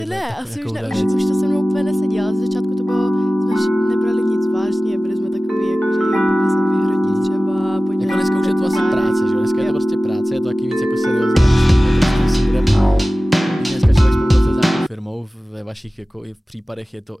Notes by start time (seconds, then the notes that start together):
0.91 G3 B3 D4
0.95 F#4
2.87 G3 B3 D4 F#4
3.51 A3 C4 E4
3.56 F#4
5.49 C4 A4
5.82 A3 F#4
6.01 E4
6.13 G3 B3 D4
6.18 F#4
8.09 G3 B3 D4 F#4
8.73 A3 C4 E4
8.78 F#4
10.71 C4 A4
11.04 A3 F#4
11.22 E4
11.35 E1 G3 B3 D4, kick, closed hi-hat, crash
11.40 F#4
11.69 kick, closed hi-hat
12.02 snare, closed hi-hat
12.35 closed hi-hat
12.67 G1, closed hi-hat
13.00 closed hi-hat
13.32 snare, closed hi-hat
13.65 closed hi-hat
13.83 F#1, kick
13.96 A3 C4 E4, kick, closed hi-hat
14.00 F#4
14.30 kick, closed hi-hat
14.63 snare, closed hi-hat